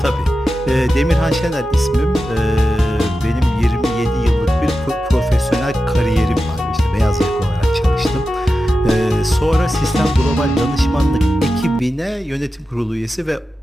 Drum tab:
CC |----------------|----------------|----------------|----------------|
HH |x-x-x-x-x-x-x-x-|x-x-x-x-x-x-x-x-|x-x-x-x-x-x-x-x-|x-x-x-x-x-x-x-x-|
SD |----o-----o-o---|----o-----o-o---|----o-----o-o---|----o-----o-o---|
BD |--o-----o-o-----|o-o-----o-o-----|o-o-----o-o-----|o-o-----o-o-----|

CC |----------------|----------------|x---------------|
HH |x-x-x-x-x-x-x-x-|x-x-x-x-x-x-----|--x-x-x-x-x-x-x-|
SD |----o-------o---|----o-----o-oooo|----o-----o-o---|
BD |o-o-----o-o-----|o-o-----o-o-----|o-----o-o-o-----|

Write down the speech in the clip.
Tabii. Ee, Demirhan Şener ismim. Ee, benim 27 yıllık bir pro- profesyonel kariyerim var. İşte beyaz yaka olarak çalıştım. Ee, sonra Sistem Global Danışmanlık ekibine yönetim kurulu üyesi ve